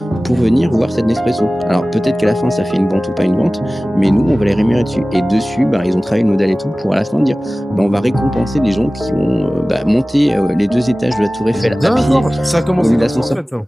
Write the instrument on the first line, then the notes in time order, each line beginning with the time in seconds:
grand piano
Already playing: D#3 G#3 D4 G#4 C5 D5
0.11 F2
0.31 C3
0.53 G#3
0.74 D#4
0.95 C5
1.17 F5
1.38 G#4
1.60 D#5
1.82 G#4
2.04 D#5
2.25 G#4
2.48 D#5
2.70 G#4
2.93 C5
3.17 D#4
3.39 G#3
3.61 C3
3.83 G#3
4.05 C#2
4.28 G#2
4.50 G#3
4.72 C#4
4.94 C5
5.15 F5
5.39 G#4
5.60 C#5
5.83 G#4
6.06 C#5
6.29 G#4
6.51 C#5
6.74 G#4
6.96 C5
7.20 C#4
7.46 G#3
7.70 G#2
7.92 G#3
8.14 C2 G5
8.57 D#5
9.00 D#4 A4
9.43 A#4
9.86 D#5
10.28 G5
10.69 A3 D#5
11.11 A5
11.54 G2 A4
11.96 D2 F5
12.38 C5
12.78 D4 A4
13.20 C5